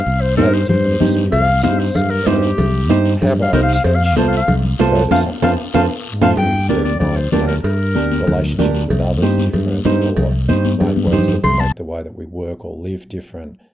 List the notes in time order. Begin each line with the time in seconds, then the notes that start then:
Already playing: F5
0.06 C2, long guiro
0.21 C5
0.37 G2 D#4 G4 A#4 C5, high conga, short guiro
0.54 C5, short guiro
0.69 G2 C5, low conga, long guiro
1.00 G2 D#4 G4 C5, high conga, low conga, short guiro
1.17 short guiro
1.32 C2 F5, cowbell, long guiro
1.63 G2 D#4 G4 C5 F5, cowbell, high conga, short guiro
1.80 C5, short guiro
1.95 G2 F5, cowbell, low conga, long guiro
2.10 A#4
2.26 G2 D#4 G4 C5, cowbell, high conga, low timbale, short guiro
2.42 short guiro
2.58 C2, cowbell, low conga, long guiro
2.89 G2 D#4 G4 C5, cowbell, high conga, short guiro
3.06 short guiro
3.21 G2, cowbell, low conga, long guiro
3.42 F5
3.53 C2 D#4 G4 A#4 C5, cowbell, high conga, short guiro
3.63 F5
3.69 short guiro
3.75 F5
3.84 F2 C5, cowbell, long guiro
3.95 F5
4.06 F5
4.16 C2 F4 A4 C5, cowbell, high conga, short guiro
4.28 F5
4.33 short guiro
4.37 F5
4.48 C2, cowbell, low conga, long guiro
4.79 C2 F4 A4 C5, cowbell, high conga, low timbale, short guiro
4.95 short guiro
5.11 F2 F4 A4 C5 F5, high conga, high timbale, long guiro
5.42 F2 F4 A4 C5 F5, high conga, high timbale, long guiro
5.74 F2 F4 A4 C5 F5, high conga, high timbale, long guiro
6.21 F2 F4 A4 C5 F5, high conga, high timbale, long guiro
6.37 G2 G5, cowbell, long guiro
6.69 D2 D4 G4 A#4 D5, high conga, short guiro
6.85 D5, high conga, short guiro
7.00 D2 D5, cowbell, low conga, long guiro
7.16 C5
7.32 D2 D4 G4 A#4 D5, high conga, low conga, low timbale, short guiro
7.48 A#4, short guiro
7.63 G2 A#4, cowbell, long guiro
7.95 D2 D4 G4 A#4, high conga, short guiro
8.12 high conga, short guiro
8.27 D2, cowbell, low conga, long guiro
8.59 D2 D4 G4 A#4, high conga, low conga, low timbale, short guiro
8.75 short guiro
8.90 C2, cowbell, low conga, long guiro
9.22 G2 D#4 G4 C5, high conga, short guiro
9.38 high conga, short guiro
9.53 G2, cowbell, low conga, long guiro
9.85 G2 D#4 G4 C5, high conga, low timbale, short guiro
10.01 short guiro
10.17 C2, cowbell, low conga, long guiro
10.48 G2 D#4 G4 C5, high conga, short guiro
10.65 high conga, short guiro
10.80 G2, cowbell, low conga, long guiro
10.96 high conga
11.07 low conga
11.12 G2 D#4 G4 C5, short guiro
11.18 low conga
11.28 low conga, short guiro
11.44 C2 C6, cowbell, low conga, long guiro
11.60 A5